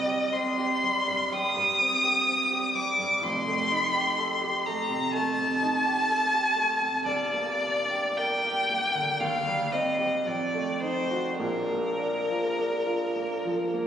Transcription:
0.00 1.28 C2 medium
0.00 0.83 G3 soft
0.00 0.22 C4 soft
0.00 0.35 D#5 loud
0.05 0.49 G4 soft
0.32 0.74 C4 soft
0.32 1.34 C6 loud
0.58 0.98 G4 medium
0.83 1.23 G3 soft
1.07 1.47 G2 soft
1.32 1.71 G3 medium
1.32 2.77 D#6 loud
1.56 1.95 G2 soft
1.81 2.19 C4 soft
2.04 2.42 G4 medium
2.28 2.66 C4 medium
2.51 2.89 G4 medium
2.75 3.13 G3 soft
2.75 3.25 D6 loud
2.99 3.23 G2 soft
3.22 5.10 F1 medium
3.22 5.10 F2 medium
3.22 4.67 C6 loud
3.47 3.84 A3 soft
3.71 4.08 D#4 medium
3.94 4.32 G4 soft
4.18 4.56 A4 medium
4.42 4.80 G4 medium
4.66 5.05 A3 soft
4.66 5.13 A#5 loud
4.90 5.28 C3 medium
5.14 5.52 A3 medium
5.14 7.03 A5 loud
5.39 5.76 C3 soft
5.62 6.00 D#4 medium
5.86 6.23 G4 medium
6.09 6.47 A4 soft
6.33 6.71 G4 soft
6.55 6.96 A3 soft
6.81 7.07 C3 soft
7.05 9.17 G1 medium
7.05 9.17 G2 medium
7.05 8.19 D5 loud
7.33 7.79 A#3 soft
7.62 8.07 D4 soft
7.90 8.34 G4 soft
8.18 8.60 A#4 medium
8.18 9.22 G5 loud
8.44 8.86 G4 medium
8.70 9.11 A#3 soft
8.95 9.21 D3 soft
9.20 10.23 D#2 medium
9.20 9.74 F5 medium
9.47 9.89 G3 soft
9.72 10.16 C4 soft
9.72 10.28 D#5 medium
9.99 10.26 G4 soft
10.26 11.36 F2 medium
10.26 10.82 D5 medium
10.54 10.99 A3 soft
10.81 11.28 D#4 soft
10.81 11.37 C5 medium
11.11 11.40 F#4 soft
11.38 13.71 A#1 medium
11.38 13.71 A#2 medium
11.38 13.86 A#4 medium
11.70 12.17 A#3 soft
11.99 12.46 D4 soft
12.29 12.76 F4 soft
12.58 13.05 D4 soft
12.87 13.34 F4 soft
13.16 13.63 A#3 soft
13.45 13.86 F3 soft
13.74 13.86 A#3 soft

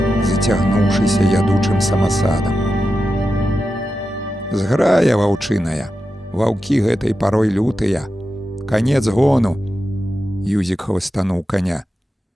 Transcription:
0.00 3.63 G1 medium
0.00 3.64 G2 medium
0.00 3.67 A#2 medium
0.00 3.66 A3 medium
0.00 3.67 G4 medium
0.00 3.69 D5 medium
3.64 10.46 G1 medium
3.64 10.46 G2 medium

